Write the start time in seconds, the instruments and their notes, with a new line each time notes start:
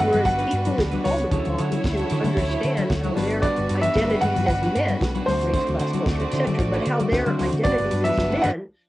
Already playing: tine electric piano G3 B3 D4 F#4 B4, violin section G3 F#4 B4, string section G3 D4 F#4 B4
0.00 fingered electric bass G2, clean electric guitar B4, grand piano F#5, low conga
0.12 fingered electric bass G2, muted clean electric guitar stroke, closed hi-hat, high conga, low conga
0.25 fingered electric bass G1, grand piano F#5, muted clean electric guitar stroke, kick, closed hi-hat, muted conga
0.39 clean electric guitar D4 F#4 B4, closed hi-hat, muted conga
0.51 fingered electric bass G2, muted clean electric guitar stroke, closed hi-hat
0.65 muted clean electric guitar stroke, closed hi-hat, high conga
0.78 fingered electric bass D2, muted clean electric guitar stroke, kick, snare
0.92 clean electric guitar D4 F#4 B4, closed hi-hat, muted conga, high conga
1.04 fingered electric bass C#2, grand piano C#5, muted clean electric guitar stroke, snare, open hi-hat, high conga
1.19 muted clean electric guitar stroke, closed hi-hat
1.30 fingered electric bass D2, string section D3 E4 C#5, tine electric piano F#3 C#4 D4 E4 G#4, clean electric guitar E4 F#4 C#5, violin section E4 A4, kick, closed hi-hat, muted conga, low conga
1.40 tine electric piano A4
1.45 fingered electric bass D2, closed hi-hat, muted conga
1.58 fingered electric bass D3, clean electric guitar E4 F#4 C#5, closed hi-hat
1.72 clean electric guitar E4 F#4 C#5, closed hi-hat, high conga
1.84 fingered electric bass D2, muted clean electric guitar stroke, kick, snare, muted conga
1.97 clean electric guitar E4 F#4 C#5, closed hi-hat, muted conga
2.10 fingered electric bass D3, clean electric guitar E4 F#4 C#5, closed hi-hat, low conga
2.24 fingered electric bass D3, muted clean electric guitar stroke, closed hi-hat, high conga, low conga
2.37 fingered electric bass D2, muted clean electric guitar stroke, kick, closed hi-hat, muted conga
2.50 clean electric guitar E4 F#4 C#5, closed hi-hat
2.63 fingered electric bass D3, muted clean electric guitar stroke, closed hi-hat
2.77 muted clean electric guitar stroke, closed hi-hat, high conga
2.90 fingered electric bass D2, muted clean electric guitar stroke, kick, snare, muted conga
3.04 clean electric guitar E4 F#4 C#5, closed hi-hat, muted conga, high conga
3.15 fingered electric bass G1, tine electric piano G3 B3 D4 F#4 B4, string section G3 D4 B4, violin section G3 F#4 B4, clean electric guitar D4 F#4 B4, snare, open hi-hat, high conga
3.30 muted clean electric guitar stroke, closed hi-hat
3.42 clean electric guitar D4 F#4 B4, grand piano D5, kick, closed hi-hat, low conga
3.56 fingered electric bass G1, muted clean electric guitar stroke, closed hi-hat, muted conga
3.69 fingered electric bass G2, muted clean electric guitar stroke, closed hi-hat
3.81 clean electric guitar D4 F#4 B4, grand piano E5, closed hi-hat, high conga
3.96 fingered electric bass G1, muted clean electric guitar stroke, kick, snare, muted conga
4.09 clean electric guitar D4 F#4 B4, closed hi-hat
4.21 fingered electric bass G2, clean electric guitar D4 F#4 B4, grand piano F#5, closed hi-hat, low conga
4.36 fingered electric bass G2, muted clean electric guitar stroke, closed hi-hat, high conga, low conga
4.46 fingered electric bass G1, grand piano F#5, muted clean electric guitar stroke, kick, closed hi-hat
4.62 clean electric guitar D4 F#4 B4, closed hi-hat, muted conga
4.75 fingered electric bass G2, muted clean electric guitar stroke, closed hi-hat
4.88 muted clean electric guitar stroke, closed hi-hat, high conga
5.01 fingered electric bass B1, muted clean electric guitar stroke, kick, snare, muted conga
5.15 clean electric guitar D4 F#4 B4, closed hi-hat, muted conga, high conga
5.26 fingered electric bass D2, string section D3 A3 C4, tine electric piano A3 C4 D4 F#4 C5, violin section A3 F#4 D5, grand piano C5, muted clean electric guitar stroke, snare, open hi-hat, high conga
5.41 muted clean electric guitar stroke, closed hi-hat
5.53 clean electric guitar D4 F#4 C5, kick, closed hi-hat, low conga
5.67 fingered electric bass D2, closed hi-hat, muted conga
5.80 fingered electric bass D3, clean electric guitar D4 F#4 C5, closed hi-hat
5.93 clean electric guitar D4 F#4 C5, closed hi-hat, high conga
6.06 fingered electric bass D2, kick, snare
6.20 clean electric guitar D4 F#4 C5, closed hi-hat, muted conga
6.32 fingered electric bass D3, clean electric guitar D4 F#4 C5, closed hi-hat, low conga
6.46 fingered electric bass D3, muted clean electric guitar stroke, closed hi-hat, high conga, low conga
6.59 fingered electric bass A1, muted clean electric guitar stroke, kick, closed hi-hat
6.73 clean electric guitar D4 F#4 C5, closed hi-hat
6.86 fingered electric bass D3, muted clean electric guitar stroke, closed hi-hat
7.00 muted clean electric guitar stroke, closed hi-hat, high conga
7.12 fingered electric bass D2, tine electric piano A3 C4 D4 F#4 C5, muted clean electric guitar stroke, kick, snare, muted conga
7.26 fingered electric bass D3, clean electric guitar D4 F#4 C5, closed hi-hat, muted conga, high conga
7.38 fingered electric bass D2, clean electric guitar D4 F#4 C5, snare, open hi-hat, high conga
7.52 fingered electric bass D3, muted clean electric guitar stroke, closed hi-hat
7.62 fingered electric bass G1, tine electric piano G3 B3 D4 F#4 A#4, string section G3 D4 B4 F#5, clean electric guitar D4 F#4 B4, violin section D4 B4 F#5, grand piano D5, kick, closed hi-hat, muted conga, low conga
7.72 tine electric piano B4
7.78 fingered electric bass G1, muted clean electric guitar stroke, closed hi-hat, muted conga
7.91 fingered electric bass G2, muted clean electric guitar stroke, closed hi-hat
8.04 clean electric guitar D4 F#4 B4, grand piano E5, closed hi-hat, high conga
8.17 fingered electric bass G1, muted clean electric guitar stroke, kick, snare
8.31 clean electric guitar D4 F#4 B4, muted conga
8.42 fingered electric bass G2, clean electric guitar D4 F#4 B4, grand piano F#5, closed hi-hat, low conga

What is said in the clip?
were as equally called upon to understand how their identities as men race class culture etc but how their identities as men